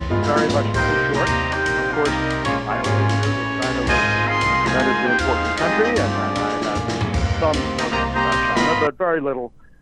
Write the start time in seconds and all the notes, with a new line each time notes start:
0.08 G2 G3 G#3 B3 F4 G#4
0.23 snare
0.35 muted upright bass stroke, snare
0.48 G#2 G3 B3 F4 G#4, snare, hi-hat pedal
0.73 A#3 D#4 G4 A#4 C5 G5, kick, crash
0.87 C2 C3 A#3 D#4 G4, kick
1.13 D#3 G3 A#3 G4 C5 D#5 A#5, snare
1.26 D#2 C3 A#3 D#4 G4, kick, hi-hat pedal, ride
1.52 A#3 D#4 G4 A#4 C5 G5, ride
1.65 A#1 C3 A#3 D#4 G4, kick, ride
1.90 D4 F4 G4 A#4 F5
2.05 C2 C3 G3 A#3 C4 D#4 G4 A#4 D#5, kick, hi-hat pedal, ride
2.30 ride
2.43 A#1 A#2 C#3 F3 G#3 A#3 C#4 F4 G#4 C#5, kick, ride
2.69 F3 G#3 A#3 C#4 F4 G#4 C#5
2.82 G#1 A#2 F3 G#3 A#3 C#4 F4 G#4 C#5, kick, hi-hat pedal, ride
3.09 snare, ride
3.22 A1 A2 G3 A3 B3 C#4 G4, kick, ride
3.62 B1 A2 G3 B3 C#4, kick, hi-hat pedal, ride
3.87 D#3 F3 G#3 F4 C5 D#5 G#5, kick, crash
4.00 G#1 G#2 F3 C4 D#4 F4
4.26 D#3 F3 C4 G#4 D#5 F5 C6
4.40 C2 G#2 F3 C4 D#4, kick, hi-hat pedal, ride
4.66 D#3 F3 G#3 F4 C5 D#5 G#5, snare, ride
4.79 D2 G#2 F3 C4 D#4, kick, ride
5.05 D#4 G4 G#4 C5 G5
5.18 D#2 G#2 F3 C4 D#4 F4 G#4 C5 F5, kick, hi-hat pedal, ride
5.43 snare
5.57 F2 D#3 F3 G#3 C4 D#4 F4 G4 G#4 D#5, kick, ride
5.83 G#3 C4 D#4 G4 G#4 D#5
5.96 G2 D#3 F3 G#3 C4 D4 D#4 G4 G#4 D5, kick, hi-hat pedal, ride
6.35 A#2 D3 G#3 A#3 D4 F#4 G#4, kick, ride
6.49 snare
6.61 snare
6.74 F#2 A#2 G#3 D4 F#4, hi-hat pedal
6.88 snare
7.01 floor tom
7.13 D#2 D#3 A#3 C4 D#4 G4, kick, crash
7.53 D2 D#3 A#3 C4 G4, kick, hi-hat pedal, ride
7.78 A#3 C4 D#4 G4 A#4 D#5, ride
7.91 C2 C3 D#3 G3 A#3 C4 G4 C5 D#5 A#5, kick
8.14 C3 G3 A#3 G4 C5 D#5 A#5
8.31 A#1 D#3 A#3 C4 G4, kick, hi-hat pedal, ride
8.54 D#3 F3 B3 F4 D#5 A#5 B5, snare, ride
8.70 G1 G2 D#3 F3 G3 B3 D#4 F4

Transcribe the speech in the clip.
very much too short. Of course, I always knew that China was a tremendously important country, and, and I had some notions about China, but very little.